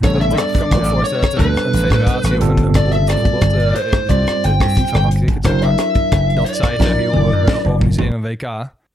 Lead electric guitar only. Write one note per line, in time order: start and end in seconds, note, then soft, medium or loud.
0.05 0.21 C#5 loud
0.21 0.38 E5 medium
0.38 1.04 D5 loud
1.04 1.40 C#5 medium
1.37 2.36 B4 medium
2.76 2.91 D5 medium
2.93 3.09 E5 medium
3.09 3.75 D5 medium
3.76 4.07 C5 medium
4.10 4.45 D5 medium
4.44 5.08 G5 loud
5.46 5.63 C5 medium
5.63 6.50 E5 loud
6.45 7.77 D5 medium